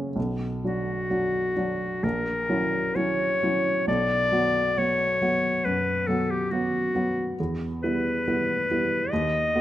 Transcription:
Already playing: grand piano F#2 C#3 A#3 C#4
0.16 grand piano B1
0.64 grand piano F#3 D4 F#4, clarinet F#4
1.10 grand piano F#3 D4 F#4
1.56 grand piano F#3 D4 F#4
2.03 grand piano A#1, clarinet A#4
2.49 grand piano F#3 C#4 E4
2.95 grand piano F#3 C#4 E4, clarinet C#5
3.43 grand piano F#3 C#4 E4
3.87 grand piano B1, clarinet D5
4.32 grand piano F#3 B3 F#4
4.77 grand piano F#3 B3 F#4, clarinet C#5
5.21 grand piano F#3 B3 F#4
5.65 grand piano F#2, clarinet B4
6.07 grand piano F#3 B3 F#4, clarinet A4
6.31 clarinet G4
6.51 grand piano F#3 B3 F#4, clarinet F#4
6.95 grand piano F#3 B3 F#4
7.40 grand piano E2
7.83 grand piano G3 B3 E4, clarinet B4
8.28 grand piano G3 B3 E4
8.71 grand piano G3 B3 E4
9.10 grand piano D#2, clarinet D#5
9.55 grand piano A3 B3 F#4

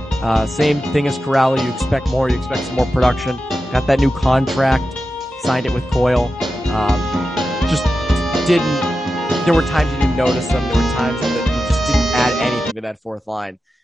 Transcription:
Already playing: clean electric guitar C5
0.11 clean electric guitar A#4, kick, closed hi-hat
0.35 cello F2, clean electric guitar G#4, kick, closed hi-hat
0.59 cello F2, clean electric guitar F4, snare, closed hi-hat
0.84 cello F2, clean electric guitar G#4, closed hi-hat
1.07 cello F2, clean electric guitar G#4, closed hi-hat
1.34 closed hi-hat
1.45 clean electric guitar A#4
1.56 cello F2, clean electric guitar G#4, snare, closed hi-hat
1.80 cello F2, clean electric guitar C5, kick, closed hi-hat
2.05 clean electric guitar A#4, kick, closed hi-hat
2.29 cello F2, clean electric guitar G#4, kick, closed hi-hat
2.53 cello F2, clean electric guitar F4, snare, closed hi-hat
2.78 cello F2, clean electric guitar F4, kick, closed hi-hat
3.02 cello F2, clean electric guitar G4, kick, closed hi-hat
3.27 closed hi-hat
3.38 clean electric guitar G#4
3.50 cello F2, clean electric guitar G4, snare, closed hi-hat
3.75 cello F2, clean electric guitar C5, kick, closed hi-hat
3.99 clean electric guitar A#4, kick, closed hi-hat
4.22 cello F2, clean electric guitar G#4, kick, closed hi-hat
4.47 cello F2, clean electric guitar G4, snare, closed hi-hat
4.72 cello F2, clean electric guitar A#4, kick, closed hi-hat
4.96 clean electric guitar A#4, closed hi-hat
5.20 closed hi-hat
5.32 clean electric guitar C5
5.43 cello F2, clean electric guitar A#4, snare, closed hi-hat
5.68 cello F2, clean electric guitar C5, kick, closed hi-hat
5.92 clean electric guitar A#4, kick, closed hi-hat
6.16 cello F2, clean electric guitar G#4, kick, closed hi-hat
6.40 cello F2, clean electric guitar F4, snare, closed hi-hat
6.64 cello F2, clean electric guitar F4, trumpet G#4, kick, closed hi-hat
6.89 cello F2, analog synth pad D#3 G#3 C4 F4, clean electric guitar G#4, kick, crash
7.13 cello F2, trumpet A#4, ride
7.25 clean electric guitar A#4
7.37 cello F2, clean electric guitar G#4, trumpet C5, snare, clap, ride
7.61 cello F2, clean electric guitar C5, trumpet D#5, kick, ride
7.85 clean electric guitar A#4, trumpet D5, kick, ride
8.09 cello F2, clean electric guitar G#4, kick, clap, ride
8.33 cello F2, clean electric guitar F4, snare, clap, ride
8.57 cello D#2, clean electric guitar G#4, trumpet C5, ride
8.82 cello F2, clean electric guitar G#4, trumpet G#4, ride
9.06 cello F2, ride
9.17 clean electric guitar A#4
9.29 cello F2, clean electric guitar G#4, snare, clap, ride
9.53 cello F2, trumpet G#4, clean electric guitar C5, kick, ride
9.77 clean electric guitar A#4, kick, ride
10.01 cello F2, clean electric guitar G#4, kick, clap, ride
10.26 cello F2, clean electric guitar F4, snare, clap, ride
10.50 cello D2, clean electric guitar F4, trumpet G4, kick, ride
10.72 cello D#2, analog synth pad G3 A#3 G4, trumpet G#4, clean electric guitar A#4, kick, ride
10.98 cello D#2, trumpet A#4, ride
11.10 clean electric guitar C5
11.22 cello D#2, clean electric guitar A#4, trumpet C5, snare, clap, ride
11.46 cello D#2, clean electric guitar C5, trumpet D#5, kick, ride
11.70 clean electric guitar A#4, trumpet D#5, kick, ride
11.93 cello D#2, clean electric guitar G#4, kick, clap, ride
12.17 cello D#2, clean electric guitar G4, snare, clap, ride
12.42 cello D2, clean electric guitar A#4, trumpet D5, ride
12.65 cello D#2, clean electric guitar A#4, trumpet C5, ride

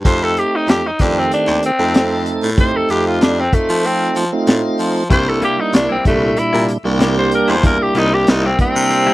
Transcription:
0.04 baritone saxophone F2, tonewheel organ A3 C4 D#4 G4, tenor saxophone C5, kick, closed hi-hat
0.23 tenor saxophone A4
0.37 tenor saxophone G4, closed hi-hat
0.56 tenor saxophone D#4
0.67 baritone saxophone F2, tenor saxophone G4, snare, closed hi-hat
0.84 baritone saxophone F2, tenor saxophone D#4
0.99 baritone saxophone F2, tonewheel organ D#3 A3 C4 G4, tenor saxophone D4, kick, closed hi-hat
1.18 tenor saxophone C4
1.31 tenor saxophone D4, closed hi-hat
1.47 baritone saxophone D#2
1.63 tenor saxophone C4, closed hi-hat
1.79 baritone saxophone F2, tonewheel organ A3 C4 D#4 A4
1.94 snare, closed hi-hat
2.26 closed hi-hat
2.42 baritone saxophone A2
2.57 tonewheel organ A3 C4 D#4 G4, tenor saxophone C5, kick, closed hi-hat
2.74 baritone saxophone F2, tenor saxophone A4
2.89 baritone saxophone F2, tenor saxophone G4, closed hi-hat
3.07 tenor saxophone F4
3.21 baritone saxophone F2, tenor saxophone D4, snare, closed hi-hat
3.40 tenor saxophone C4
3.53 tonewheel organ A3 C4 D#4 F4, tenor saxophone A3, kick, closed hi-hat
3.69 baritone saxophone F3
3.84 tenor saxophone C4, closed hi-hat
4.16 baritone saxophone F3, closed hi-hat
4.33 tonewheel organ A3 C4 D#4 F4
4.47 baritone saxophone A2, snare, closed hi-hat
4.79 baritone saxophone F3, closed hi-hat
5.10 baritone saxophone C2, clean electric guitar C3 G3 A#3 E4, tonewheel organ G3 A#3 D4 E4, tenor saxophone C5, kick, closed hi-hat
5.26 tenor saxophone A4, muted clean electric guitar stroke
5.41 clean electric guitar C3 G3 A#3 E4, tenor saxophone G4, closed hi-hat
5.58 tenor saxophone D#4, muted clean electric guitar stroke
5.73 baritone saxophone C2, tenor saxophone D4, muted clean electric guitar stroke, snare, closed hi-hat
5.89 baritone saxophone C2, clean electric guitar G3 A#3 E4, tenor saxophone C4
6.05 baritone saxophone C2, tonewheel organ A#2 G3 D4 E4, tenor saxophone A3, muted clean electric guitar stroke, kick, closed hi-hat
6.21 muted clean electric guitar stroke
6.36 tenor saxophone E4, muted clean electric guitar stroke, closed hi-hat
6.53 baritone saxophone A#2, clean electric guitar C3 G3 A#3 E4
6.68 closed hi-hat
6.84 baritone saxophone C2, tonewheel organ G3 A#3 D4 G4, muted clean electric guitar stroke
6.99 clean electric guitar C3 G3 A#3 E4, snare, closed hi-hat
7.16 tenor saxophone C5, muted clean electric guitar stroke
7.31 tenor saxophone A#4, closed hi-hat
7.48 baritone saxophone E2, clean electric guitar G3 A#3 E4, tenor saxophone C5
7.63 tonewheel organ G3 A#3 D4 E4, tenor saxophone A#4, kick, closed hi-hat
7.79 baritone saxophone C2, tenor saxophone G4, muted clean electric guitar stroke
7.95 baritone saxophone C2, clean electric guitar C3 G3 A#3 E4, tenor saxophone D#4, closed hi-hat
8.11 tenor saxophone G4, muted clean electric guitar stroke
8.26 baritone saxophone C2, tenor saxophone D#4, muted clean electric guitar stroke, snare, closed hi-hat
8.42 clean electric guitar G3 A#3 E4
8.46 tenor saxophone C4
8.58 tonewheel organ G3 A#3 D4 E4, tenor saxophone C4, muted clean electric guitar stroke, kick, closed hi-hat
8.75 baritone saxophone C3, muted clean electric guitar stroke
8.90 muted clean electric guitar stroke, closed hi-hat
9.06 clean electric guitar C3 G3 A#3 E4

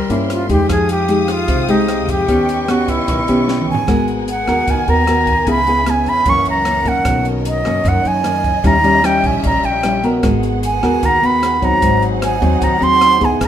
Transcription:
Already playing: nylon-string guitar G3, flute A#4, string section A#4 C5 E5 C6
0.10 upright bass G2, nylon-string guitar A#3 C#4 E4, closed hi-hat
0.30 flute F4, cross-stick, closed hi-hat
0.49 upright bass E2, nylon-string guitar G#3 D#4 G4, flute G4, kick, closed hi-hat
0.69 upright bass F2, nylon-string guitar F3, flute G#4, string section F5 G5 D#6, kick, cross-stick, closed hi-hat
0.89 flute G4, closed hi-hat
1.08 nylon-string guitar G#3 D#4 G4, closed hi-hat
1.28 flute F4, cross-stick, closed hi-hat
1.48 upright bass C2, nylon-string guitar C3, kick, closed hi-hat
1.68 upright bass C2, nylon-string guitar G#3 D#4 G4, flute D#4, closed hi-hat
1.88 cross-stick, closed hi-hat
2.08 upright bass F2, flute G4, kick, closed hi-hat
2.28 upright bass D#2, nylon-string guitar D#3 B3 C#4 G4, string section B4 D#5 C#6, kick, closed hi-hat
2.49 closed hi-hat
2.68 nylon-string guitar B3 C#4 G4, flute F#4, cross-stick, closed hi-hat
2.88 flute E4, kick, closed hi-hat
3.07 upright bass B1, nylon-string guitar D#3, kick, closed hi-hat
3.28 upright bass B1, nylon-string guitar B3 C#4 G4, closed hi-hat
3.48 snare
3.62 mid tom
3.69 upright bass D#2, flute G#5
3.74 floor tom
3.87 upright bass G#1, nylon-string guitar G#3 B3 F#4 A#4, string section B3 A#4 F#5 G#5, kick, cross-stick, closed hi-hat
4.08 closed hi-hat
4.28 flute F#5, closed hi-hat
4.48 upright bass D#2, nylon-string guitar B3 F#4 A#4, cross-stick, closed hi-hat
4.68 upright bass D#2, nylon-string guitar D#3, flute G#5, kick, closed hi-hat
4.88 upright bass D#2, nylon-string guitar B3 F#4 A#4, flute A#5, closed hi-hat
5.07 nylon-string guitar B3 F#4 A#4, cross-stick, closed hi-hat
5.27 kick, closed hi-hat
5.47 upright bass C#2, nylon-string guitar C#3 B3 E4 G#4, string section C#4 B4 E5, flute B5, kick, closed hi-hat
5.67 nylon-string guitar B3 E4 G#4, closed hi-hat
5.86 nylon-string guitar B3 E4 G#4, flute G#5, cross-stick, closed hi-hat
6.06 upright bass E2, flute B5, closed hi-hat
6.26 upright bass F#2, nylon-string guitar F#2 E3 A#3 C#4, string section A#4 F#5, flute C#6, kick, closed hi-hat
6.45 upright bass C#2, closed hi-hat
6.50 flute A#5
6.65 nylon-string guitar E3 A#3 C#4, cross-stick, closed hi-hat
6.85 nylon-string guitar D#3 A#3 C#4, flute F#5, kick, closed hi-hat
7.05 upright bass B1, nylon-string guitar B2, string section C#5 D#5, kick, cross-stick, closed hi-hat
7.25 closed hi-hat
7.45 flute D#5, closed hi-hat
7.65 upright bass F#2, nylon-string guitar D#3 A#3 C#4, cross-stick, closed hi-hat
7.84 nylon-string guitar F#2, upright bass F#2, kick, closed hi-hat
7.88 flute F#5
8.05 upright bass F#2, flute G#5, closed hi-hat
8.24 nylon-string guitar D#3 A#3 C#4, cross-stick, closed hi-hat
8.44 kick, closed hi-hat
8.63 upright bass D#2, nylon-string guitar D#3 G3 C#4 E4, string section C#4 G4 E5, flute A#5, kick, closed hi-hat
8.84 nylon-string guitar G3 C#4 E4, closed hi-hat
9.04 nylon-string guitar G3 C#4 E4, flute G5, cross-stick, closed hi-hat
9.24 upright bass A#1, flute G#5, kick, closed hi-hat
9.44 upright bass A#1, nylon-string guitar A#2, flute A#5, kick, closed hi-hat
9.64 upright bass A#1, flute G5, closed hi-hat
9.83 nylon-string guitar G3 C#4 E4, cross-stick, closed hi-hat
10.03 nylon-string guitar B3 F#4 A#4, closed hi-hat
10.22 upright bass G#1, nylon-string guitar G#3, string section B3 F#4 G#4 F#5, kick, cross-stick, closed hi-hat
10.43 closed hi-hat
10.63 flute G#5, closed hi-hat
10.83 upright bass D#2, nylon-string guitar B3 F#4 A#4, cross-stick, closed hi-hat
11.03 upright bass D#2, nylon-string guitar D#3, flute A#5, kick, closed hi-hat
11.22 upright bass D#2, nylon-string guitar B3 F#4, flute B5, closed hi-hat
11.43 cross-stick, closed hi-hat
11.62 nylon-string guitar F#3 C4 D#4, flute A#5, kick, closed hi-hat
11.81 upright bass G#1, nylon-string guitar G#2, string section D#4 C5 F#5, kick, closed hi-hat
12.02 closed hi-hat
12.22 flute G#5, cross-stick, closed hi-hat
12.41 upright bass D#2, nylon-string guitar F#3 C4 D#4, closed hi-hat
12.61 upright bass D#2, nylon-string guitar D#3, flute A#5, kick, closed hi-hat
12.80 upright bass D#2, nylon-string guitar F#3 C4 D#4, flute C6, closed hi-hat
13.01 cross-stick, closed hi-hat
13.20 nylon-string guitar B3 E4 G#4, kick, closed hi-hat
13.25 flute G#5
13.40 upright bass C#2, nylon-string guitar C#3, string section C#4 G#4 B4 E5, kick, cross-stick, closed hi-hat

